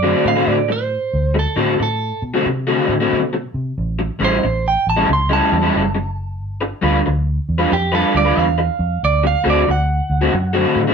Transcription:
Already playing: F#2 D5
0.03 D3 A3 C4 F#4
0.25 A2 F5
0.36 D3 A3 C4 F#4
0.47 A2 D5
0.69 C5, muted overdriven electric guitar stroke
1.13 D2
1.34 muted overdriven electric guitar stroke
1.39 A4
1.56 A2 D3 A3 C4 F#4
1.79 A2 A4, muted overdriven electric guitar stroke
2.22 B2
2.34 D3 A3 C4 F#4
2.46 C3, muted overdriven electric guitar stroke
2.67 D3 A3 C4 F#4
2.89 A2
3.00 D3 A3 C4 F#4
3.13 B2
3.33 muted overdriven electric guitar stroke
3.54 C3
3.78 A1
3.99 muted overdriven electric guitar stroke
4.19 A1 A2 G3 C#4 E4
4.24 C5
4.43 A1, muted overdriven electric guitar stroke
4.68 G5
4.87 A1 A5
4.97 A2 G3 C#4 E4
5.08 C#2, muted overdriven electric guitar stroke
5.13 C6
5.29 A2 G3 C#4 E4 A5
5.52 E2
5.62 A2 G3 C#4 E4
5.76 F#1
5.95 muted overdriven electric guitar stroke
6.41 G1
6.61 muted overdriven electric guitar stroke
6.82 D2 G3 D4 F4 B4
7.06 D2, muted overdriven electric guitar stroke
7.49 E2
7.58 G3 D4 F4 B4
7.71 F2 G4, muted overdriven electric guitar stroke
7.92 G3 D4 F4 A4 B4
8.14 D2 D5
8.25 G3 D4 F4 B4
8.37 E2 F5
8.58 muted overdriven electric guitar stroke
8.79 F2
9.03 D2 D5
9.24 F5, muted overdriven electric guitar stroke
9.44 D2 D3 A3 C4 F#4
9.50 D5
9.68 D2 F#5, muted overdriven electric guitar stroke
10.10 D2
10.21 D3 A3 C4 F#4
10.33 F#2, muted overdriven electric guitar stroke
10.53 D3 A3 C4 F#4
10.76 A2
10.87 D3 A3 C4 F#4

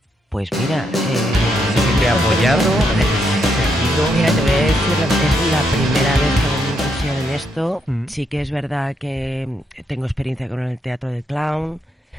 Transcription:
0.52 snare
0.94 snare
1.15 snare
1.35 A1 A2 E3, kick, crash
1.45 G1 G2 D3 G3
1.56 crash
1.66 muted distorted electric guitar stroke, muted picked electric bass stroke
1.76 C2 C3 G3 C4, snare, crash
1.97 E2 E3 B3 E4, kick, crash
2.19 crash
2.30 snare
2.39 A1 A2 E3, crash
2.50 A1 A2 E3
2.59 A1 A2 E3, snare, crash
2.71 A1 A2 E3
2.81 B1 B2 F#3, kick, crash
2.92 A1 A2 E3
3.02 A1 A2 E3, kick, crash
3.13 G1 G2 D3 G3
3.22 crash
3.34 muted distorted electric guitar stroke, muted picked electric bass stroke
3.43 C2 C3 G3 C4, snare, crash
3.64 E2 E3 B3 E4, kick, crash
3.85 crash
4.06 A1 A2 E3, crash
4.17 A1 A2 E3
4.27 A1 A2 E3, snare, crash
4.37 A1 A2 E3
4.48 B1 B2 F#3, kick, crash
4.59 A1 A2 E3
4.69 A1 A2 E3, kick, crash
4.78 G1 G2 D3 G3
4.89 crash
5.00 muted picked electric bass stroke, muted distorted electric guitar stroke
5.10 C2 C3 G3 C4, snare, crash
5.31 E2 E3 B3 E4, kick, crash
5.52 crash
5.73 A1 A2 E3, crash
5.84 A1 A2 E3
5.94 B1 B2 F#3 B3, snare, crash
6.15 C2 C3 G3 C4, kick, crash
6.37 A1 A2 E3, kick, crash
6.46 G1 G2 D3 G3
6.57 crash
6.69 muted picked electric bass stroke, muted distorted electric guitar stroke
6.78 C2 C3 G3 C4, snare, crash
6.99 E2 E3 B3 E4, kick, crash
7.20 crash
7.42 A1 A2 E3, crash
7.53 A1 A2 E3
7.63 B1 B2 F#3 B3, snare
7.83 C2 C3 G3 C4, mid tom
7.94 floor tom

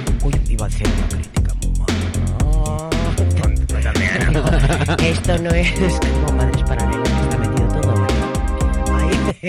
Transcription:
0.07 D#1, kick, closed hi-hat
0.20 closed hi-hat
0.33 D#1, kick, closed hi-hat
0.46 closed hi-hat
0.59 D#1, closed hi-hat
0.72 closed hi-hat
0.84 D#1, snare, closed hi-hat
0.98 closed hi-hat
1.11 D#1, closed hi-hat
1.24 closed hi-hat
1.36 F1, kick, closed hi-hat
1.49 closed hi-hat
1.62 F1, closed hi-hat
1.75 closed hi-hat
1.88 F1, snare, closed hi-hat
2.01 closed hi-hat
2.14 F1, closed hi-hat
2.27 closed hi-hat
2.40 F1, kick, closed hi-hat
2.53 closed hi-hat
2.66 F1, closed hi-hat
2.79 closed hi-hat
2.92 F1, snare, closed hi-hat
3.05 closed hi-hat
3.18 F2, closed hi-hat
3.31 closed hi-hat
3.43 C2, kick, closed hi-hat
3.56 closed hi-hat
3.69 C2, closed hi-hat
3.82 closed hi-hat
3.95 F1, snare, closed hi-hat
4.08 closed hi-hat
4.21 F1, kick, closed hi-hat
4.34 closed hi-hat
4.47 F1, kick, closed hi-hat
4.60 closed hi-hat
4.73 F1, closed hi-hat
4.86 closed hi-hat
4.99 F1, snare, closed hi-hat
5.12 closed hi-hat
5.24 F1, closed hi-hat
5.37 closed hi-hat
5.50 C2 C3 C4 D#4 G4 A#4, kick, closed hi-hat
5.63 closed hi-hat
5.76 C2, closed hi-hat
5.89 closed hi-hat
6.02 C2, snare, closed hi-hat
6.15 closed hi-hat
6.28 C2, closed hi-hat
6.41 closed hi-hat
6.54 C2, kick, closed hi-hat
6.67 closed hi-hat
6.79 C2, closed hi-hat
6.93 closed hi-hat
7.05 C2, snare, closed hi-hat
7.18 closed hi-hat
7.31 G1, closed hi-hat
7.44 closed hi-hat
7.57 G2 C5, kick, closed hi-hat
7.70 closed hi-hat
7.83 G2, closed hi-hat
7.96 closed hi-hat
8.09 C2, snare, closed hi-hat
8.22 closed hi-hat
8.35 C2, kick, closed hi-hat
8.48 closed hi-hat
8.61 C2, kick, closed hi-hat
8.74 closed hi-hat
8.86 C2, closed hi-hat
8.99 closed hi-hat
9.12 C2, snare, closed hi-hat
9.25 closed hi-hat

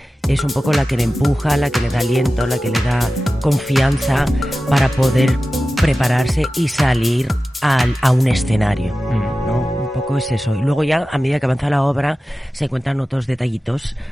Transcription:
0.24 A1 F#3 G#3 B3 C#4 F#4, kick, closed hi-hat, shaker
0.39 G#4, closed hi-hat, high woodblock
0.49 A4, closed hi-hat, open hi-hat, shaker
0.64 F#3 G#3 B3 C#4 B4, shaker
0.74 B4, kick, snare, clap, closed hi-hat, shaker
0.89 closed hi-hat
0.99 A1 F#4, closed hi-hat, open hi-hat, shaker
1.15 F#3 G#3 B3 C#4, shaker
1.20 C#5 G#5
1.25 G#4, kick, closed hi-hat, high woodblock, shaker
1.40 closed hi-hat
1.50 C#2 F#3 G#3 B3 C#4 A4, closed hi-hat, open hi-hat, shaker
1.65 closed hi-hat, shaker
1.75 kick, snare, clap, closed hi-hat, shaker
1.90 A1, snare, closed hi-hat
2.00 B4, closed hi-hat, open hi-hat, shaker
2.14 F#4, closed hi-hat, shaker
2.25 A1 F#3 G#3 B3 C#4 F#4, kick, closed hi-hat, open hi-hat, shaker
2.41 G#4, closed hi-hat, high woodblock
2.50 A4, closed hi-hat, open hi-hat, shaker
2.66 F#3 G#3 B3 C#4 B4, shaker
2.76 kick, snare, clap, closed hi-hat, shaker
2.91 closed hi-hat
3.01 A1 F#4, closed hi-hat, open hi-hat, shaker
3.16 F#3 G#3 B3 C#4, shaker
3.26 A2 G#4, kick, closed hi-hat, high woodblock, shaker
3.41 closed hi-hat
3.52 A4, closed hi-hat, open hi-hat, shaker
3.66 snare, shaker
3.76 kick, snare, clap, closed hi-hat, shaker
3.92 B1, closed hi-hat
4.01 D3 C#5, closed hi-hat, open hi-hat, shaker
4.16 F#4, closed hi-hat, shaker
4.27 B1 D3 A3 B3 C#4 F#4 A4 C#5, kick, closed hi-hat, shaker
4.42 A4, closed hi-hat, high woodblock
4.52 B4, closed hi-hat, open hi-hat, shaker
4.67 D3 A3 B3 C#4 C#5, shaker
4.77 kick, snare, clap, closed hi-hat, shaker
4.93 closed hi-hat
5.03 B1 F#4 A5, closed hi-hat, open hi-hat, shaker
5.18 D3 A3 B3 C#4, shaker
5.28 A4, kick, closed hi-hat, high woodblock, shaker
5.43 closed hi-hat
5.53 D2 D3 A3 B3 C#4 B4, closed hi-hat, open hi-hat, shaker
5.68 closed hi-hat, shaker
5.78 kick, snare, clap, closed hi-hat, shaker
5.93 B1, snare, closed hi-hat
6.04 C#5, closed hi-hat, open hi-hat, shaker
6.19 F#4, closed hi-hat, shaker
6.29 kick, closed hi-hat, shaker
6.44 closed hi-hat, high woodblock
6.54 open hi-hat, shaker
6.69 closed hi-hat, shaker
6.79 kick, clap, closed hi-hat, shaker
6.94 closed hi-hat
7.04 open hi-hat, shaker
7.19 shaker
7.30 kick, closed hi-hat, high woodblock, shaker
7.45 closed hi-hat
7.55 open hi-hat, shaker
7.70 closed hi-hat, shaker
7.80 kick, clap, closed hi-hat, shaker
7.95 closed hi-hat
8.05 open hi-hat, shaker
8.20 closed hi-hat, shaker
8.30 A1 F#3 G#3 B3 C#4 F#4 G#4 B4 C#5, kick
8.40 B4
8.48 C#5
8.54 G#5

